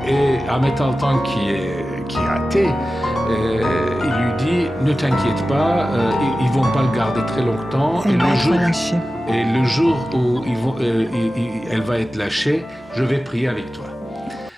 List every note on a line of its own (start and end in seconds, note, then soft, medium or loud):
0.00 0.61 A#1 medium
0.00 0.02 F2 medium
0.00 0.23 F2 medium
0.00 0.15 A#3 medium
0.00 0.68 C#4 medium
0.00 0.28 F4 medium
0.00 0.14 F#4 medium
0.00 0.64 A#4 medium
0.00 0.68 C#5 medium
0.00 0.64 F5 medium
0.00 0.14 F#5 medium
0.00 0.63 A#5 loud
0.12 0.36 A#3 medium
0.12 0.63 G#4 medium
0.12 0.65 G#5 loud
0.28 0.49 F4 medium
0.41 0.62 A#3 medium
0.54 0.67 F2 medium
0.63 2.13 C#2 medium
0.63 1.00 A#4 medium
0.63 1.00 F5 medium
0.63 1.02 A#5 loud
0.79 0.98 C#3 medium
0.91 1.11 A#3 medium
1.02 1.23 C#4 medium
1.02 1.15 C5 medium
1.02 1.15 C6 loud
1.13 1.36 F4 medium
1.13 1.87 C#5 medium
1.13 1.88 A#5 medium
1.13 1.91 C#6 loud
1.29 1.49 C#4 medium
1.41 1.62 A#3 medium
1.53 1.74 C#3 medium
1.66 1.87 A#3 medium
1.80 2.00 F4 medium
1.91 2.12 A#3 medium
2.04 2.17 C#3 medium
2.15 3.60 D#1 medium
2.15 3.60 D#2 medium
2.15 2.62 D#5 medium
2.15 2.62 A#5 medium
2.15 2.65 D#6 loud
2.30 2.49 A#2 medium
2.42 2.61 A#3 medium
2.53 2.73 C#4 medium
2.65 2.86 F#4 medium
2.65 3.00 A#4 medium
2.65 3.00 F#5 medium
2.65 3.02 A#5 loud
2.80 2.99 C#4 medium
2.92 3.11 A#3 medium
3.03 3.23 A#2 medium
3.03 3.15 C5 medium
3.03 3.15 C6 loud
3.16 3.36 A#3 medium
3.16 3.62 C#5 medium
3.16 3.62 A#5 medium
3.16 3.65 C#6 loud
3.30 3.48 F#4 medium
3.42 3.60 A#3 medium
3.53 3.65 A#2 medium
3.63 5.09 F#1 medium
3.63 5.09 F#2 medium
3.63 3.99 D#5 medium
3.63 3.99 A#5 medium
3.63 4.01 D#6 loud
3.78 3.97 F#3 medium
3.90 4.09 A#3 medium
4.01 4.21 F#3 medium
4.01 4.13 F5 medium
4.01 4.13 F6 loud
4.11 4.33 D#4 medium
4.11 4.84 F#5 medium
4.11 4.84 D#6 medium
4.11 4.87 F#6 loud
4.26 4.46 A#4 medium
4.39 4.59 D#4 medium
4.51 4.71 A#4 medium
4.64 4.84 D#4 medium
4.76 4.96 A#3 medium
4.89 5.08 F#3 medium
5.01 5.13 A#3 medium
5.11 6.59 G1 medium
5.11 6.59 G2 medium
5.11 5.58 E5 loud
5.11 5.58 A#5 loud
5.11 5.61 E6 loud
5.26 5.45 E3 medium
5.39 5.58 G3 medium
5.51 5.70 A#3 medium
5.59 5.82 E4 medium
5.59 5.96 G4 medium
5.59 5.96 E5 medium
5.59 5.98 G5 loud
5.75 5.95 A#3 medium
5.89 6.08 G3 medium
5.99 6.20 E3 medium
5.99 6.11 A4 medium
5.99 6.12 A5 loud
6.11 6.33 G3 medium
6.11 6.59 A#4 medium
6.11 6.59 G5 medium
6.11 6.62 A#5 loud
6.27 6.46 E4 medium
6.39 6.59 G3 medium
6.52 6.64 E3 medium
6.63 8.17 A1 medium
6.63 8.17 A2 medium
6.63 7.00 C#5 medium
6.63 7.00 A5 medium
6.63 7.02 C#6 loud
6.77 6.98 E3 medium
6.92 7.12 G3 medium
7.04 7.25 A3 medium
7.04 7.16 D5 medium
7.04 7.17 D6 loud
7.15 7.38 C#4 medium
7.15 7.91 E5 medium
7.15 7.91 C#6 medium
7.15 7.94 E6 loud
7.31 7.51 G4 medium
7.44 7.64 A4 medium
7.57 7.77 G4 medium
7.69 7.89 A4 medium
7.83 8.03 C#4 medium
7.96 8.16 G3 medium
8.09 8.21 E3 medium
8.20 9.27 D2 medium
8.20 8.70 A4 medium
8.20 8.70 F5 medium
8.20 8.73 A5 loud
8.35 8.55 A2 medium
8.49 8.69 F3 medium
8.61 8.82 A3 medium
8.73 8.96 D4 medium
8.73 9.12 E4 medium
8.73 9.13 A4 medium
8.73 9.15 E5 medium
8.89 9.10 A3 medium
9.02 9.24 F3 medium
9.14 9.29 A2 soft
9.14 9.28 F4 soft
9.14 9.28 F5 medium
9.28 9.87 G2 medium
9.28 9.56 G4 medium
9.28 9.56 E5 medium
9.28 9.58 G5 medium
9.44 9.67 G3 soft
9.56 9.82 E3 medium
9.56 9.85 A#4 medium
9.56 9.83 A#5 medium
9.73 9.88 A#3 medium
9.85 11.72 A1 medium
9.85 11.73 A2 medium
9.85 10.39 A#4 medium
9.85 10.39 E5 medium
9.85 10.41 A#5 medium
10.02 10.29 E3 soft
10.19 10.45 A3 soft
10.35 10.61 C#4 soft
10.42 10.51 A#5 medium
10.47 10.77 E4 soft
10.47 11.10 A4 soft
10.47 11.10 E5 soft
10.47 11.13 A5 medium
10.66 10.92 C#4 soft
10.84 11.09 A3 soft
11.00 11.25 E3 soft
11.13 11.40 A3 soft
11.13 11.76 C5 medium
11.31 11.56 E4 soft
11.48 11.72 A3 soft
11.64 11.78 E3 soft
11.76 12.33 D2 medium
11.76 12.62 D5 medium
12.36 12.88 F3 soft
12.36 12.88 A3 soft
12.36 12.88 D4 soft
12.62 12.91 E5 medium
12.90 13.43 F3 soft
12.90 13.43 A3 soft
12.90 13.44 D4 soft
12.90 13.46 D5 medium
13.45 14.02 D2 medium
13.45 13.79 A#4 medium
13.79 13.93 C5 medium
13.90 14.02 D5 medium
14.01 14.49 G3 soft
14.01 14.49 A#3 soft
14.01 14.49 E4 soft
14.01 14.10 E5 medium
14.09 14.17 F5 medium
14.15 14.24 G5 medium
14.22 14.31 F5 soft
14.29 14.39 E5 soft
14.37 14.48 C5 medium
14.46 14.49 D5 medium